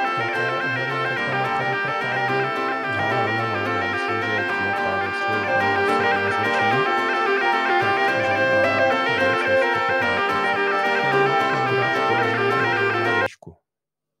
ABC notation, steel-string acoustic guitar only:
X:1
M:4/4
L:1/8
Q:"Swing" 1/4=217
K:Gdor
V:1 name="Steel-string acoustic guitar"
[F,CFA] [CFA] [F,CFA] [CFA] [F,CFA] [CFA] [F,CFA] [CFA] | [G,,D,G,B,DG] [G,B,DG] [G,,D,G,B,DG] [G,B,DG] [G,B,DG] [G,B,DG] [G,,D,G,B,DG] [G,B,DG] | [C,G,CEG] [CEG] [C,G,CEG] [CEG] [G,CEG] [CEG] [C,G,CEG] [CEG] | [F,CFA] [CFA] [F,CFA] [CFA] [F,CFA] [CFA] [F,CFA] [CFA] |
[G,,D,F,B,DG] [F,B,DG] [G,,D,F,B,DG] [F,B,DG] [F,B,DG] [F,B,DG] [G,,D,F,B,DG] [F,B,DG] | [G,,D,G,B,DG] [G,B,DG] [G,,D,G,B,DG] [G,B,DG] [G,B,DG] [G,B,DG] [G,,D,G,B,DG] [G,B,DG] | [A,CFG] [CFG] [A,CFG] [CFG] [A,CFG] [CFG] [A,CFG] [CFG] | [C,G,CEG] [CEG] [C,G,CEG] [CEG] [G,CEG] [CEG] [C,G,CEG] [CEG] |
[F,CFA] [CFA] [F,CFA] [CFA] [F,CFA] [CFA] [F,CFA] [CFA] | [G,,D,G,B,DG] [G,B,DG] [G,,D,G,B,DG] [G,B,DG] [G,B,DG] [G,B,DG] [G,,D,G,B,DG] [G,B,DG] | [C,G,CEG] [CEG] [C,G,CEG] [CEG] [G,CEG] [CEG] [C,G,CEG] [CEG] | [F,CFA] [CFA] [F,CFA] [CFA] [F,CFA] [CFA] [F,CFA] [CFA] |]